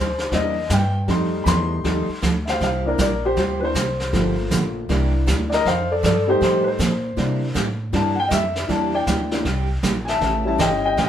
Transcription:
Already playing: upright bass D2, upright piano C5
0.18 snare
0.32 upright bass E2, steel-string acoustic guitar C3 G3 A#3 E4 G4, upright piano E3 A#3 D4 D#5, brush sweep, kick, snare
0.70 upright bass G2, steel-string acoustic guitar C3 G3 A#3 E4 G4, upright piano G5, kick, snare, hi-hat pedal
1.07 upright bass F2, steel-string acoustic guitar F3 C4 D#4 A4, upright piano G3 A3 D#4 C6, brush sweep, kick, snare
1.44 upright bass E2, steel-string acoustic guitar F3 C4 D#4 A4, upright piano B5, kick, snare, hi-hat pedal
1.48 upright piano C6
1.84 upright bass D#2, steel-string acoustic guitar F3 C4 D#4 A4, upright piano G3 A3 D#4, brush sweep, kick, snare
2.08 muted upright bass stroke
2.22 upright bass D2, steel-string acoustic guitar F3 C4 D#4 A4, kick, snare, hi-hat pedal
2.45 upright piano C5 E5, snare
2.50 upright piano F5
2.60 upright bass C2, steel-string acoustic guitar C3 G3 A#3 E4 G4, upright piano C5 F5, brush sweep, kick, snare
2.85 upright piano E3 A#3 D4 A#4 D5
2.98 upright bass A#1, steel-string acoustic guitar C3 G3 A#3 E4 G4, upright piano A#4 D5, kick, snare, hi-hat pedal
3.25 upright piano G4 C5
3.36 upright bass D2, steel-string acoustic guitar C3 G3 A#3 E4 G4, upright piano G4 C5, brush sweep, kick, snare
3.60 upright piano E3 A#3 D4 B4
3.64 upright piano C5
3.75 upright bass C2, steel-string acoustic guitar C3 G3 A#3 E4 G4, kick, snare, hi-hat pedal
4.00 snare
4.12 upright bass G1, steel-string acoustic guitar D3 F3 A#3 D4 G4, upright piano F3 A3 A#3, brush sweep, kick, snare
4.51 upright bass A#1, steel-string acoustic guitar D3 F3 A#3 D4 G4, kick, snare, hi-hat pedal
4.89 upright bass C2, steel-string acoustic guitar C3 G3 A#3 E4 G4, upright piano E3 A#3 D4, brush sweep, kick, snare
5.27 upright bass D2, steel-string acoustic guitar C3 G3 A#3 E4 G4, kick, snare, hi-hat pedal
5.50 upright piano A#4 D5, snare
5.54 upright piano D#5
5.65 upright bass F2, steel-string acoustic guitar F3 C4 D#4 A4, upright piano C5 F5, brush sweep, kick, snare
5.91 upright piano A4 D5
6.03 upright bass G2, steel-string acoustic guitar F3 C4 D#4 A4, upright piano A4 D5, kick, snare, hi-hat pedal
6.27 upright piano G3 A3 D#4 G4 C5
6.41 upright bass A2, steel-string acoustic guitar F3 C4 D#4 A4, upright piano G4 C5, brush sweep, kick, snare
6.63 upright piano B4
6.68 upright piano C5
6.79 upright bass A#2, steel-string acoustic guitar F3 C4 D#4 A4, kick, snare, hi-hat pedal
7.16 steel-string acoustic guitar C3 G3 A#3 E4 G4, upright bass C3, upright piano E3 A#3 D4, brush sweep, kick, snare
7.54 upright bass A2, steel-string acoustic guitar C3 G3 A#3 E4 G4, kick, snare, hi-hat pedal
7.93 upright bass G2, steel-string acoustic guitar C3 G3 A#3 E4 G4, upright piano E3 A#3 D4 A5, brush sweep, kick, snare
8.15 upright piano F#5
8.20 upright piano G5
8.28 upright bass F2, steel-string acoustic guitar C3 G3 A#3 E4 G4, upright piano D#5, kick, snare, hi-hat pedal
8.33 upright piano E5
8.55 snare
8.68 upright bass E2, steel-string acoustic guitar C3 G3 A#3 E4 G4, upright piano E3 A#3 D4 A5, brush sweep, kick, snare
8.95 upright piano D5 G5
9.07 upright bass D2, steel-string acoustic guitar C3 G3 A#3 E4 G4, kick, snare, hi-hat pedal
9.31 upright piano E3 A#3 D4, snare
9.45 upright bass C2, steel-string acoustic guitar C3 G3 A#3 E4 G4, brush sweep, kick, snare
9.83 upright bass A#1, steel-string acoustic guitar C3 G3 A#3 E4 G4, kick, snare, hi-hat pedal
10.05 upright piano E5 G#5, snare
10.09 upright piano A5
10.21 upright bass A1, steel-string acoustic guitar C#3 E3 A3 C#4 G4, upright piano E5 A5, brush sweep, kick, snare
10.45 upright piano G3 C#4 E4 E5 A5
10.58 upright bass G1, steel-string acoustic guitar C#3 E3 A3 C#4 G4, upright piano D#5 G5, kick, snare, hi-hat pedal
10.85 upright piano D#5 G5
10.97 upright bass A1, steel-string acoustic guitar C#3 E3 A3 C#4 G4, upright piano D#5 G5, brush sweep, kick, snare

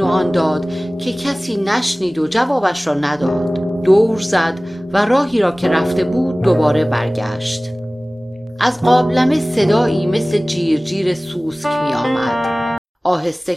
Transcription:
0.02 tine electric piano F3 C4 G4
0.07 tine electric piano G#4 D#5
3.21 tine electric piano F3 C4 G4
3.26 tine electric piano G#4 D#5
5.62 tine electric piano F3 C4 F#4 A4 D#5
6.41 tine electric piano A#2 A#3 G#4
6.46 tine electric piano C5 D5
6.54 tine electric piano D#5
8.82 tine electric piano E3 B3 F#4 G4 D#5
8.91 tine electric piano G#4
9.61 tine electric piano D#3 A#3 F4
9.66 tine electric piano G4 D5
11.65 tenor saxophone D4
12.04 tenor saxophone C4, tine electric piano A#4 G5
12.27 tenor saxophone A#3, tine electric piano D5 A#5
12.45 tine electric piano A#4 G5
12.67 tine electric piano F5

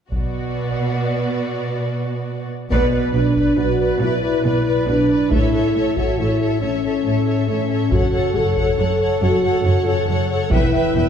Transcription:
0.11 double bass section B1, cello section B2, viola section B3, violin section F#4 D5, taiko
2.70 double bass section B1, cello section B2, french horn section B3, violin section B4 D5, viola section B4, taiko
2.92 viola section B4, violin section B4 D5
3.13 double bass section B1, cello section B2, french horn section D4, violin section B4 D5, viola section B4
3.35 viola section B4, violin section B4 D5, taiko
3.57 double bass section B1, cello section B2, french horn section F#4, violin section B4 D5, viola section B4
3.80 violin section B4 D5, viola section B4
4.00 double bass section B1, cello section B2, french horn section E4, violin section B4 D5, viola section B4
4.22 violin section B4 D5, viola section B4
4.44 double bass section B1, cello section B2, violin section B4 D5, viola section B4
4.65 violin section B4 D5, viola section B4
4.87 double bass section B1, cello section B2, french horn section D4, violin section B4 D5, viola section B4
5.09 viola section B4, violin section B4 D5
5.31 double bass section A1, cello section A2, french horn section E4, viola section A4, violin section C#5 E5, taiko
5.53 viola section A4, violin section C#5 E5
5.75 double bass section A1, cello section A2, viola section A4, violin section C#5 E5
5.97 french horn section F#4, viola section A4, violin section C#5 E5, taiko
6.18 double bass section A1, cello section A2, french horn section E4, viola section A4, violin section C#5 E5
6.41 viola section A4, violin section C#5 E5
6.61 double bass section A1, cello section A2, french horn section C#4, viola section A4, violin section C#5 E5
6.84 viola section A4, violin section C#5 E5
7.05 double bass section A1, cello section A2, viola section A4, violin section C#5 E5
7.27 viola section A4, violin section C#5 E5
7.48 double bass section A1, cello section A2, french horn section C#4, viola section A4, violin section C#5 E5
7.70 viola section A4, violin section C#5 E5
7.91 double bass section F#1, cello section F#2, french horn section F#4, viola section A4, violin section C#5 F#5, taiko
8.12 viola section A4, violin section C#5 F#5
8.34 double bass section F#1, cello section F#2, french horn section A4, viola section A4, violin section C#5 F#5
8.57 viola section A4, violin section C#5 F#5, taiko
8.77 double bass section F#1, cello section F#2, viola section A4, violin section C#5 F#5
9.00 viola section A4, violin section C#5 F#5
9.20 double bass section F#1, cello section F#2, french horn section F#4, viola section A4, violin section C#5 F#5
9.43 viola section A4, violin section C#5 F#5
9.65 double bass section F#1, cello section F#2, viola section A4, violin section C#5 F#5
9.86 french horn section C#4, viola section A4, violin section C#5 F#5
10.08 double bass section F#1, cello section F#2, viola section A4, violin section C#5 F#5
10.31 viola section A4, violin section C#5 F#5
10.51 double bass section E1, cello section E2, french horn section E4, viola section B4, violin section E5 G5, taiko
10.74 viola section B4, violin section E5 G5
10.94 double bass section E1, cello section E2, viola section B4, violin section E5 G5

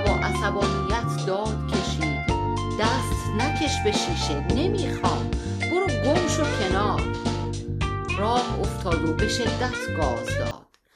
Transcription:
0.05 fingered electric bass D2, clean electric guitar F#3 A3 C4 F4, reed electric piano A3 C4 F4 F#4, horn section C4 F5, lead electric guitar F5, kick, closed hi-hat
0.22 lead electric guitar F#5
0.35 lead electric guitar C6, closed hi-hat
0.61 fingered electric bass D2, clean electric guitar F#3 A3 C4 F4, lead electric guitar D6, snare, closed hi-hat
0.90 muted fingered electric bass stroke, kick, closed hi-hat
1.04 fingered electric bass D3
1.18 closed hi-hat
1.45 fingered electric bass D2, closed hi-hat
1.72 clean electric guitar F#3 A3 C4 F4, snare, closed hi-hat
1.87 fingered electric bass D2
2.00 clean electric guitar A3 C4 F4, lead electric guitar F5, closed hi-hat
2.27 fingered electric bass G1, clean electric guitar F3 A#3 D4 A4, reed electric piano A#3 D4 F4 A4, horn section A#3 A5, lead electric guitar A#5, kick, closed hi-hat
2.56 lead electric guitar C6, closed hi-hat
2.70 closed hi-hat
2.83 fingered electric bass G1, clean electric guitar F3 A#3 D4 A4, lead electric guitar A#5, snare, closed hi-hat
2.99 lead electric guitar C6, closed hi-hat
3.12 kick, closed hi-hat
3.25 fingered electric bass G1
3.40 lead electric guitar G5, closed hi-hat
3.55 snare
3.66 fingered electric bass F1, closed hi-hat
3.94 clean electric guitar F3 A#3 D4 A4, snare, closed hi-hat
4.09 fingered electric bass C2, snare
4.21 clean electric guitar A#3 D4 A4, closed hi-hat
4.49 fingered electric bass G1, reed electric piano A#3 D4 F4 A#4, kick, closed hi-hat
4.78 closed hi-hat
5.03 fingered electric bass G1, clean electric guitar F3 A#3 D4 A4, snare, closed hi-hat
5.33 muted fingered electric bass stroke, kick, open hi-hat
5.46 fingered electric bass G2
5.60 lead electric guitar F5, closed hi-hat
5.86 fingered electric bass G1, lead electric guitar D5, closed hi-hat
6.03 snare
6.15 clean electric guitar F3 A#3 D4 A4, reed electric piano A#3 D4 F4 A4, lead electric guitar D5 D#5, snare, closed hi-hat
6.28 fingered electric bass G1
6.42 clean electric guitar A#3 D4 A4, lead electric guitar C5, open hi-hat
6.59 snare
6.70 fingered electric bass G1, clean electric guitar F3 A#3 D4 A4, reed electric piano A#3 D4 F4 A#4, kick, closed hi-hat
6.88 lead electric guitar A#4
6.98 lead electric guitar A#4, kick, closed hi-hat
7.13 snare
7.25 fingered electric bass G1, clean electric guitar F3 A#3 D4 A4, snare, closed hi-hat
7.53 closed hi-hat
7.68 fingered electric bass G1
7.81 lead electric guitar G4, kick, closed hi-hat
8.08 fingered electric bass F1, lead electric guitar G4, closed hi-hat
8.36 clean electric guitar F3 A#3 D4 A4, snare, closed hi-hat
8.50 fingered electric bass C2
8.63 clean electric guitar A#3 D4 A4, kick, closed hi-hat
8.78 closed hi-hat
8.91 fingered electric bass G1, reed electric piano A#3 D4 F4 A#4, lead electric guitar A#4, kick, closed hi-hat
9.06 closed hi-hat
9.19 lead electric guitar C5, kick, closed hi-hat
9.33 closed hi-hat
9.45 fingered electric bass G1, clean electric guitar F3 A#3 D4 A4, lead electric guitar D5, snare, closed hi-hat
9.73 lead electric guitar C5, muted fingered electric bass stroke, closed hi-hat
9.88 fingered electric bass G2
10.02 kick, closed hi-hat
10.16 closed hi-hat
10.28 fingered electric bass G1, lead electric guitar D5, closed hi-hat
10.45 snare

